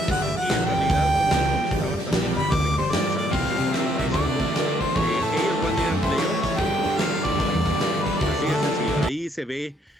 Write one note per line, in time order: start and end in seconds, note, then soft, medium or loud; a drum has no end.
0.01 snare soft
0.08 0.32 G1 medium
0.08 0.38 G3 medium
0.08 0.39 D4 medium
0.08 0.38 G4 medium
0.08 0.39 D5 medium
0.08 0.25 F#5 loud
0.08 kick loud
0.08 open hi-hat medium
0.24 0.36 E5 loud
0.36 0.63 F#5 medium
0.36 muted picked electric bass stroke soft
0.49 0.74 A#1 loud
0.49 0.88 G3 medium
0.49 0.88 D4 medium
0.49 0.89 G4 medium
0.49 0.89 A4 medium
0.49 snare loud
0.49 open hi-hat medium
0.66 1.82 G5 loud
0.75 0.89 G1 medium
0.90 1.14 D2 loud
0.90 kick loud
0.90 open hi-hat medium
1.14 1.29 G1 medium
1.14 1.52 G3 medium
1.14 1.53 D4 medium
1.14 1.53 G4 medium
1.14 1.53 D5 medium
1.30 1.54 C#2 medium
1.30 snare loud
1.30 open hi-hat medium
1.65 snare soft
1.71 1.95 G1 loud
1.71 2.01 G3 medium
1.71 2.01 D4 medium
1.71 2.01 G4 medium
1.71 2.01 D5 loud
1.71 kick loud
1.71 open hi-hat medium
1.96 muted picked electric bass stroke soft
1.96 snare soft
2.11 2.35 A#1 loud
2.11 2.51 G3 medium
2.11 2.50 D4 medium
2.11 2.51 G4 medium
2.11 2.51 D5 loud
2.11 snare loud
2.11 open hi-hat medium
2.37 2.51 G1 medium
2.37 2.54 B5 loud
2.52 2.76 D2 loud
2.52 2.77 D6 loud
2.52 kick loud
2.52 open hi-hat medium
2.76 2.92 G1 medium
2.76 3.15 G3 medium
2.76 3.15 D4 medium
2.76 3.15 G4 medium
2.76 2.93 C5 medium
2.76 3.15 D5 medium
2.91 3.31 G2 medium
2.91 3.16 D5 loud
2.91 snare loud
2.91 open hi-hat medium
3.17 3.34 D5 loud
3.27 3.86 E3 medium
3.27 3.85 C4 medium
3.27 3.85 G4 medium
3.27 snare soft
3.31 3.44 C2 medium
3.31 3.55 C3 medium
3.31 3.56 G3 medium
3.31 3.57 C4 medium
3.31 3.86 C5 medium
3.31 3.74 F5 loud
3.31 kick loud
3.31 open hi-hat medium
3.56 3.71 C3 medium
3.56 3.72 C3 medium
3.56 3.71 G3 medium
3.56 3.71 C4 medium
3.56 open hi-hat medium
3.72 3.97 C3 medium
3.72 3.97 G3 medium
3.72 3.98 C4 medium
3.72 3.98 E5 medium
3.72 snare loud
3.72 open hi-hat medium
3.98 4.13 C3 medium
3.98 4.13 G3 medium
3.98 4.13 C4 medium
3.98 4.06 E5 medium
3.98 kick medium
3.98 snare soft
3.98 open hi-hat soft
4.06 4.13 C2 medium
4.13 4.25 D2 medium
4.13 4.39 D3 medium
4.13 4.39 A3 medium
4.13 4.68 A3 medium
4.13 4.69 D4 medium
4.13 4.40 D4 loud
4.13 4.68 F#4 medium
4.13 4.68 A4 medium
4.13 4.82 D5 loud
4.13 kick loud
4.13 open hi-hat medium
4.26 4.44 C3 medium
4.40 4.54 D3 medium
4.40 4.54 A3 medium
4.40 4.54 D4 medium
4.40 kick medium
4.40 open hi-hat soft
4.55 4.79 D3 medium
4.55 4.79 A3 medium
4.55 4.79 D4 loud
4.55 snare loud
4.55 open hi-hat medium
4.80 4.94 D3 medium
4.80 4.94 A3 medium
4.80 4.95 D4 medium
4.80 4.98 C5 medium
4.80 kick medium
4.80 open hi-hat medium
4.95 5.07 A1 medium
4.95 5.19 A2 medium
4.95 5.20 E3 medium
4.95 5.50 A3 medium
4.95 5.21 A3 loud
4.95 5.50 C#4 medium
4.95 5.50 E4 medium
4.95 5.50 A4 medium
4.95 5.24 C#5 loud
4.95 kick loud
4.95 open hi-hat medium
5.20 5.34 A2 medium
5.20 5.35 E3 medium
5.20 5.35 A3 medium
5.20 5.75 A4 medium
5.20 open hi-hat medium
5.35 5.61 A2 medium
5.35 5.61 E3 loud
5.35 5.61 A3 medium
5.35 snare loud
5.35 open hi-hat medium
5.62 5.76 A2 medium
5.62 5.78 E3 medium
5.62 5.78 A3 loud
5.62 kick medium
5.62 open hi-hat medium
5.69 5.76 A2 medium
5.76 6.01 A2 medium
5.76 6.03 E3 loud
5.76 6.32 A3 medium
5.76 6.03 A3 medium
5.76 6.32 C#4 medium
5.76 6.31 E4 medium
5.76 5.88 A4 loud
5.76 6.32 A4 medium
5.76 kick loud
5.76 open hi-hat medium
5.91 6.08 F#2 medium
6.03 6.17 A2 medium
6.03 6.17 E3 medium
6.03 6.18 A3 medium
6.03 6.20 C5 medium
6.03 kick medium
6.03 open hi-hat medium
6.18 6.41 A2 medium
6.18 6.42 E3 medium
6.18 6.42 A3 loud
6.18 6.41 C#5 medium
6.18 snare loud
6.18 open hi-hat medium
6.42 6.57 A2 medium
6.42 6.57 E3 medium
6.42 6.58 A3 medium
6.42 6.59 C#5 medium
6.42 kick medium
6.42 open hi-hat soft
6.57 6.70 G1 medium
6.57 6.83 G2 medium
6.57 6.83 D3 medium
6.57 6.84 G3 loud
6.57 7.13 B3 medium
6.57 7.13 D4 medium
6.57 7.14 G4 medium
6.57 7.14 B4 medium
6.57 7.00 G5 loud
6.57 kick loud
6.57 open hi-hat medium
6.84 6.98 G2 medium
6.84 6.99 D3 medium
6.84 6.99 G3 medium
6.84 open hi-hat medium
6.98 7.23 G2 medium
6.98 7.24 D3 medium
6.98 7.24 G3 loud
6.98 7.26 F5 loud
6.98 snare loud
6.98 open hi-hat medium
7.24 7.38 G2 medium
7.24 7.38 D3 medium
7.24 7.38 G3 medium
7.24 8.04 D5 loud
7.24 kick medium
7.24 open hi-hat soft
7.33 7.39 G2 medium
7.39 7.65 G2 medium
7.39 7.65 D3 loud
7.39 7.66 G3 loud
7.39 7.94 B3 medium
7.39 7.94 D4 medium
7.39 7.95 G4 medium
7.39 7.94 D5 medium
7.39 kick loud
7.39 open hi-hat medium
7.54 7.71 E2 medium
7.65 7.79 G2 medium
7.65 7.79 D3 medium
7.65 7.80 G3 medium
7.65 kick medium
7.65 open hi-hat medium
7.80 8.05 G2 medium
7.80 8.05 D3 loud
7.80 8.06 G3 loud
7.80 snare loud
7.80 open hi-hat medium
8.03 8.20 G2 medium
8.03 8.20 D3 medium
8.03 8.19 B4 medium
8.03 kick medium
8.03 open hi-hat medium
8.07 8.21 G3 medium
8.18 8.32 D2 medium
8.18 8.47 D3 medium
8.18 8.48 A3 medium
8.18 8.45 D5 loud
8.18 kick loud
8.18 open hi-hat medium
8.22 8.76 A3 medium
8.22 8.76 D4 medium
8.22 8.48 D4 loud
8.22 8.76 F#4 medium
8.22 8.76 A4 medium
8.45 8.60 D3 medium
8.45 8.61 A3 medium
8.45 8.98 A4 medium
8.45 open hi-hat medium
8.49 8.61 D4 medium
8.62 8.86 D3 medium
8.62 8.87 A3 loud
8.62 8.87 D4 loud
8.62 snare loud
8.62 open hi-hat medium
8.87 9.01 D3 medium
8.87 9.02 A3 medium
8.87 9.02 D4 medium
8.87 kick medium
8.87 open hi-hat medium
8.96 9.02 D3 medium
9.01 9.09 D3 medium
9.01 9.09 A3 medium
9.01 9.09 D4 medium
9.01 9.09 F#4 medium
9.01 9.09 A4 medium
9.01 kick loud
9.01 open hi-hat medium